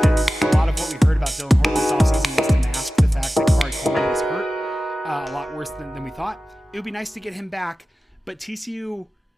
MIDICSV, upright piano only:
0, 0, Header, 1, 2, 480
1, 0, Start_track
1, 0, Key_signature, 5, "minor"
1, 0, Tempo, 491803
1, 31, Time_signature, 4, 2, 24, 8
1, 8651, End_track
2, 0, Start_track
2, 0, Title_t, "Upright piano"
2, 0, Program_c, 0, 0
2, 30, Note_on_c, 0, 63, 92
2, 31, Note_on_c, 0, 66, 84
2, 31, Note_on_c, 0, 68, 84
2, 31, Note_on_c, 0, 71, 85
2, 31, Note_on_c, 0, 75, 103
2, 174, Note_off_c, 0, 63, 0
2, 174, Note_off_c, 0, 66, 0
2, 174, Note_off_c, 0, 68, 0
2, 175, Note_off_c, 0, 71, 0
2, 175, Note_off_c, 0, 75, 0
2, 404, Note_on_c, 0, 66, 87
2, 404, Note_on_c, 0, 71, 83
2, 404, Note_on_c, 0, 73, 99
2, 405, Note_on_c, 0, 63, 95
2, 405, Note_on_c, 0, 68, 88
2, 524, Note_off_c, 0, 66, 0
2, 524, Note_off_c, 0, 73, 0
2, 525, Note_off_c, 0, 63, 0
2, 525, Note_off_c, 0, 68, 0
2, 525, Note_off_c, 0, 71, 0
2, 1603, Note_on_c, 0, 63, 95
2, 1603, Note_on_c, 0, 66, 86
2, 1603, Note_on_c, 0, 68, 88
2, 1603, Note_on_c, 0, 71, 87
2, 1604, Note_on_c, 0, 80, 106
2, 1695, Note_off_c, 0, 63, 0
2, 1695, Note_off_c, 0, 66, 0
2, 1695, Note_off_c, 0, 68, 0
2, 1695, Note_off_c, 0, 71, 0
2, 1695, Note_off_c, 0, 80, 0
2, 1710, Note_on_c, 0, 63, 90
2, 1711, Note_on_c, 0, 66, 82
2, 1711, Note_on_c, 0, 68, 85
2, 1711, Note_on_c, 0, 71, 83
2, 1711, Note_on_c, 0, 80, 98
2, 1925, Note_off_c, 0, 63, 0
2, 1925, Note_off_c, 0, 66, 0
2, 1925, Note_off_c, 0, 71, 0
2, 1925, Note_off_c, 0, 80, 0
2, 1926, Note_off_c, 0, 68, 0
2, 1951, Note_on_c, 0, 64, 90
2, 1951, Note_on_c, 0, 67, 87
2, 1951, Note_on_c, 0, 70, 83
2, 1951, Note_on_c, 0, 73, 83
2, 1951, Note_on_c, 0, 75, 98
2, 2094, Note_off_c, 0, 64, 0
2, 2094, Note_off_c, 0, 70, 0
2, 2094, Note_off_c, 0, 73, 0
2, 2095, Note_off_c, 0, 67, 0
2, 2095, Note_off_c, 0, 75, 0
2, 2322, Note_on_c, 0, 64, 91
2, 2322, Note_on_c, 0, 67, 81
2, 2322, Note_on_c, 0, 70, 82
2, 2322, Note_on_c, 0, 73, 82
2, 2322, Note_on_c, 0, 75, 102
2, 2443, Note_off_c, 0, 64, 0
2, 2443, Note_off_c, 0, 67, 0
2, 2443, Note_off_c, 0, 73, 0
2, 2444, Note_off_c, 0, 70, 0
2, 2444, Note_off_c, 0, 75, 0
2, 3283, Note_on_c, 0, 64, 90
2, 3283, Note_on_c, 0, 70, 82
2, 3283, Note_on_c, 0, 73, 85
2, 3283, Note_on_c, 0, 75, 101
2, 3284, Note_on_c, 0, 67, 83
2, 3491, Note_off_c, 0, 70, 0
2, 3491, Note_off_c, 0, 73, 0
2, 3491, Note_off_c, 0, 75, 0
2, 3492, Note_off_c, 0, 64, 0
2, 3492, Note_off_c, 0, 67, 0
2, 3762, Note_on_c, 0, 73, 74
2, 3763, Note_on_c, 0, 64, 77
2, 3763, Note_on_c, 0, 67, 71
2, 3763, Note_on_c, 0, 70, 73
2, 3763, Note_on_c, 0, 75, 87
2, 3854, Note_off_c, 0, 73, 0
2, 3855, Note_off_c, 0, 64, 0
2, 3855, Note_off_c, 0, 67, 0
2, 3855, Note_off_c, 0, 70, 0
2, 3855, Note_off_c, 0, 75, 0
2, 3869, Note_on_c, 0, 66, 77
2, 3869, Note_on_c, 0, 68, 72
2, 3869, Note_on_c, 0, 70, 72
2, 3869, Note_on_c, 0, 71, 74
2, 3869, Note_on_c, 0, 75, 85
2, 7184, Note_off_c, 0, 66, 0
2, 7184, Note_off_c, 0, 68, 0
2, 7184, Note_off_c, 0, 70, 0
2, 7184, Note_off_c, 0, 71, 0
2, 7184, Note_off_c, 0, 75, 0
2, 8651, End_track
0, 0, End_of_file